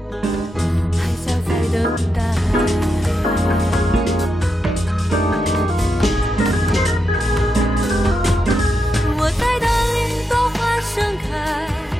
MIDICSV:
0, 0, Header, 1, 5, 480
1, 0, Start_track
1, 0, Tempo, 348432
1, 324, Time_signature, 4, 2, 24, 8
1, 12960, End_track
2, 0, Start_track
2, 0, Title_t, "Tonewheel organ"
2, 0, Program_c, 0, 16
2, 2539, Note_on_c, 0, 59, 62
2, 2543, Note_on_c, 0, 63, 54
2, 2549, Note_on_c, 0, 68, 64
2, 2552, Note_on_c, 0, 65, 56
2, 2705, Note_off_c, 0, 59, 0
2, 2707, Note_off_c, 0, 63, 0
2, 2710, Note_off_c, 0, 68, 0
2, 2711, Note_off_c, 0, 65, 0
2, 3503, Note_on_c, 0, 59, 60
2, 3507, Note_on_c, 0, 63, 51
2, 3516, Note_on_c, 0, 68, 68
2, 3517, Note_on_c, 0, 65, 56
2, 3667, Note_off_c, 0, 59, 0
2, 3669, Note_off_c, 0, 63, 0
2, 3674, Note_off_c, 0, 65, 0
2, 3674, Note_off_c, 0, 68, 0
2, 4463, Note_on_c, 0, 58, 64
2, 4470, Note_on_c, 0, 61, 65
2, 4471, Note_on_c, 0, 65, 56
2, 4473, Note_on_c, 0, 68, 73
2, 5090, Note_off_c, 0, 58, 0
2, 5093, Note_off_c, 0, 61, 0
2, 5094, Note_off_c, 0, 65, 0
2, 5095, Note_off_c, 0, 68, 0
2, 5129, Note_on_c, 0, 58, 47
2, 5133, Note_on_c, 0, 61, 51
2, 5136, Note_on_c, 0, 65, 50
2, 5138, Note_on_c, 0, 68, 53
2, 5853, Note_off_c, 0, 58, 0
2, 5855, Note_off_c, 0, 61, 0
2, 5856, Note_off_c, 0, 65, 0
2, 5857, Note_off_c, 0, 68, 0
2, 7059, Note_on_c, 0, 57, 50
2, 7064, Note_on_c, 0, 63, 43
2, 7068, Note_on_c, 0, 62, 48
2, 7073, Note_on_c, 0, 67, 58
2, 7539, Note_off_c, 0, 67, 0
2, 7555, Note_on_c, 0, 67, 83
2, 7777, Note_off_c, 0, 57, 0
2, 7779, Note_off_c, 0, 63, 0
2, 7782, Note_off_c, 0, 62, 0
2, 7841, Note_on_c, 0, 65, 88
2, 7855, Note_off_c, 0, 67, 0
2, 8309, Note_on_c, 0, 68, 99
2, 8331, Note_off_c, 0, 65, 0
2, 8805, Note_off_c, 0, 68, 0
2, 8813, Note_on_c, 0, 70, 88
2, 8967, Note_off_c, 0, 70, 0
2, 8998, Note_on_c, 0, 68, 83
2, 9266, Note_off_c, 0, 68, 0
2, 9308, Note_on_c, 0, 72, 96
2, 9455, Note_off_c, 0, 72, 0
2, 9475, Note_on_c, 0, 70, 96
2, 9606, Note_off_c, 0, 70, 0
2, 9757, Note_on_c, 0, 68, 90
2, 9900, Note_off_c, 0, 68, 0
2, 9917, Note_on_c, 0, 68, 94
2, 10825, Note_off_c, 0, 68, 0
2, 10890, Note_on_c, 0, 67, 81
2, 11170, Note_off_c, 0, 67, 0
2, 11178, Note_on_c, 0, 65, 91
2, 11629, Note_off_c, 0, 65, 0
2, 11683, Note_on_c, 0, 67, 80
2, 11759, Note_off_c, 0, 67, 0
2, 11838, Note_on_c, 0, 68, 75
2, 12568, Note_off_c, 0, 68, 0
2, 12960, End_track
3, 0, Start_track
3, 0, Title_t, "Hollow-body jazz guitar"
3, 0, Program_c, 1, 26
3, 317, Note_on_c, 1, 56, 51
3, 331, Note_on_c, 1, 62, 49
3, 340, Note_on_c, 1, 67, 57
3, 594, Note_off_c, 1, 56, 0
3, 601, Note_off_c, 1, 62, 0
3, 606, Note_off_c, 1, 67, 0
3, 2061, Note_on_c, 1, 59, 46
3, 2065, Note_on_c, 1, 65, 54
3, 2082, Note_on_c, 1, 68, 52
3, 2226, Note_off_c, 1, 59, 0
3, 2227, Note_off_c, 1, 65, 0
3, 2236, Note_off_c, 1, 68, 0
3, 3492, Note_on_c, 1, 59, 47
3, 3498, Note_on_c, 1, 65, 57
3, 3510, Note_on_c, 1, 68, 64
3, 4125, Note_off_c, 1, 59, 0
3, 4127, Note_off_c, 1, 65, 0
3, 4133, Note_off_c, 1, 68, 0
3, 5423, Note_on_c, 1, 58, 55
3, 5424, Note_on_c, 1, 65, 63
3, 5437, Note_on_c, 1, 68, 68
3, 6050, Note_off_c, 1, 58, 0
3, 6050, Note_off_c, 1, 65, 0
3, 6057, Note_off_c, 1, 68, 0
3, 6395, Note_on_c, 1, 53, 51
3, 6405, Note_on_c, 1, 69, 48
3, 6407, Note_on_c, 1, 63, 45
3, 6410, Note_on_c, 1, 74, 49
3, 6553, Note_off_c, 1, 53, 0
3, 6559, Note_off_c, 1, 63, 0
3, 6559, Note_off_c, 1, 69, 0
3, 6561, Note_off_c, 1, 74, 0
3, 7045, Note_on_c, 1, 53, 57
3, 7048, Note_on_c, 1, 63, 51
3, 7055, Note_on_c, 1, 69, 50
3, 7062, Note_on_c, 1, 74, 56
3, 7321, Note_off_c, 1, 53, 0
3, 7322, Note_off_c, 1, 63, 0
3, 7325, Note_off_c, 1, 69, 0
3, 7329, Note_off_c, 1, 74, 0
3, 8789, Note_on_c, 1, 56, 58
3, 8811, Note_on_c, 1, 60, 60
3, 8816, Note_on_c, 1, 62, 64
3, 8949, Note_off_c, 1, 56, 0
3, 8961, Note_off_c, 1, 60, 0
3, 8963, Note_off_c, 1, 62, 0
3, 10410, Note_on_c, 1, 56, 65
3, 10412, Note_on_c, 1, 60, 61
3, 10427, Note_on_c, 1, 62, 56
3, 11129, Note_off_c, 1, 56, 0
3, 11131, Note_off_c, 1, 60, 0
3, 11138, Note_off_c, 1, 62, 0
3, 11659, Note_on_c, 1, 56, 61
3, 11672, Note_on_c, 1, 60, 68
3, 11684, Note_on_c, 1, 62, 66
3, 11822, Note_off_c, 1, 56, 0
3, 11829, Note_off_c, 1, 60, 0
3, 11834, Note_off_c, 1, 62, 0
3, 12960, End_track
4, 0, Start_track
4, 0, Title_t, "Tonewheel organ"
4, 0, Program_c, 2, 16
4, 791, Note_on_c, 2, 41, 76
4, 1563, Note_off_c, 2, 41, 0
4, 1757, Note_on_c, 2, 41, 66
4, 2527, Note_off_c, 2, 41, 0
4, 2706, Note_on_c, 2, 41, 79
4, 3482, Note_off_c, 2, 41, 0
4, 3660, Note_on_c, 2, 41, 63
4, 4439, Note_off_c, 2, 41, 0
4, 4619, Note_on_c, 2, 41, 76
4, 5399, Note_off_c, 2, 41, 0
4, 5598, Note_on_c, 2, 41, 64
4, 6368, Note_off_c, 2, 41, 0
4, 6562, Note_on_c, 2, 41, 74
4, 7330, Note_off_c, 2, 41, 0
4, 7511, Note_on_c, 2, 41, 62
4, 7991, Note_on_c, 2, 34, 81
4, 8283, Note_off_c, 2, 41, 0
4, 8728, Note_off_c, 2, 34, 0
4, 8780, Note_on_c, 2, 34, 30
4, 8871, Note_off_c, 2, 34, 0
4, 8948, Note_on_c, 2, 41, 84
4, 9868, Note_off_c, 2, 41, 0
4, 9910, Note_on_c, 2, 34, 83
4, 10829, Note_off_c, 2, 34, 0
4, 10879, Note_on_c, 2, 29, 88
4, 11793, Note_off_c, 2, 29, 0
4, 11833, Note_on_c, 2, 34, 77
4, 12566, Note_off_c, 2, 34, 0
4, 12622, Note_on_c, 2, 35, 54
4, 12786, Note_on_c, 2, 29, 89
4, 12788, Note_off_c, 2, 35, 0
4, 12960, Note_off_c, 2, 29, 0
4, 12960, End_track
5, 0, Start_track
5, 0, Title_t, "Drums"
5, 321, Note_on_c, 9, 46, 31
5, 459, Note_off_c, 9, 46, 0
5, 808, Note_on_c, 9, 42, 34
5, 945, Note_off_c, 9, 42, 0
5, 1275, Note_on_c, 9, 46, 40
5, 1413, Note_off_c, 9, 46, 0
5, 1758, Note_on_c, 9, 42, 41
5, 1761, Note_on_c, 9, 37, 54
5, 1896, Note_off_c, 9, 42, 0
5, 1899, Note_off_c, 9, 37, 0
5, 2059, Note_on_c, 9, 46, 28
5, 2197, Note_off_c, 9, 46, 0
5, 2243, Note_on_c, 9, 46, 35
5, 2381, Note_off_c, 9, 46, 0
5, 2715, Note_on_c, 9, 42, 33
5, 2853, Note_off_c, 9, 42, 0
5, 3023, Note_on_c, 9, 46, 31
5, 3161, Note_off_c, 9, 46, 0
5, 3199, Note_on_c, 9, 46, 40
5, 3337, Note_off_c, 9, 46, 0
5, 3680, Note_on_c, 9, 42, 46
5, 3683, Note_on_c, 9, 37, 56
5, 3818, Note_off_c, 9, 42, 0
5, 3821, Note_off_c, 9, 37, 0
5, 3983, Note_on_c, 9, 46, 28
5, 4121, Note_off_c, 9, 46, 0
5, 4163, Note_on_c, 9, 46, 37
5, 4300, Note_off_c, 9, 46, 0
5, 4638, Note_on_c, 9, 42, 33
5, 4776, Note_off_c, 9, 42, 0
5, 4952, Note_on_c, 9, 46, 32
5, 5089, Note_off_c, 9, 46, 0
5, 5125, Note_on_c, 9, 46, 37
5, 5263, Note_off_c, 9, 46, 0
5, 5423, Note_on_c, 9, 36, 38
5, 5561, Note_off_c, 9, 36, 0
5, 5600, Note_on_c, 9, 42, 42
5, 5603, Note_on_c, 9, 37, 61
5, 5738, Note_off_c, 9, 42, 0
5, 5740, Note_off_c, 9, 37, 0
5, 6081, Note_on_c, 9, 46, 36
5, 6219, Note_off_c, 9, 46, 0
5, 6561, Note_on_c, 9, 42, 39
5, 6699, Note_off_c, 9, 42, 0
5, 6865, Note_on_c, 9, 46, 36
5, 7003, Note_off_c, 9, 46, 0
5, 7040, Note_on_c, 9, 46, 39
5, 7178, Note_off_c, 9, 46, 0
5, 7520, Note_on_c, 9, 42, 45
5, 7523, Note_on_c, 9, 37, 57
5, 7658, Note_off_c, 9, 42, 0
5, 7661, Note_off_c, 9, 37, 0
5, 7824, Note_on_c, 9, 46, 31
5, 7962, Note_off_c, 9, 46, 0
5, 8001, Note_on_c, 9, 46, 39
5, 8139, Note_off_c, 9, 46, 0
5, 8306, Note_on_c, 9, 51, 52
5, 8309, Note_on_c, 9, 38, 66
5, 8444, Note_off_c, 9, 51, 0
5, 8447, Note_off_c, 9, 38, 0
5, 8793, Note_on_c, 9, 46, 37
5, 8931, Note_off_c, 9, 46, 0
5, 8961, Note_on_c, 9, 46, 44
5, 9098, Note_off_c, 9, 46, 0
5, 9271, Note_on_c, 9, 38, 45
5, 9409, Note_off_c, 9, 38, 0
5, 9439, Note_on_c, 9, 42, 55
5, 9442, Note_on_c, 9, 37, 59
5, 9577, Note_off_c, 9, 42, 0
5, 9580, Note_off_c, 9, 37, 0
5, 9924, Note_on_c, 9, 46, 41
5, 10062, Note_off_c, 9, 46, 0
5, 10397, Note_on_c, 9, 42, 42
5, 10535, Note_off_c, 9, 42, 0
5, 10698, Note_on_c, 9, 46, 38
5, 10836, Note_off_c, 9, 46, 0
5, 10873, Note_on_c, 9, 46, 44
5, 11011, Note_off_c, 9, 46, 0
5, 11355, Note_on_c, 9, 42, 55
5, 11358, Note_on_c, 9, 37, 58
5, 11493, Note_off_c, 9, 42, 0
5, 11496, Note_off_c, 9, 37, 0
5, 11648, Note_on_c, 9, 46, 36
5, 11786, Note_off_c, 9, 46, 0
5, 11834, Note_on_c, 9, 46, 44
5, 11971, Note_off_c, 9, 46, 0
5, 12317, Note_on_c, 9, 42, 45
5, 12454, Note_off_c, 9, 42, 0
5, 12797, Note_on_c, 9, 46, 48
5, 12935, Note_off_c, 9, 46, 0
5, 12960, End_track
0, 0, End_of_file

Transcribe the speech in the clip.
还笑在等待？盛开，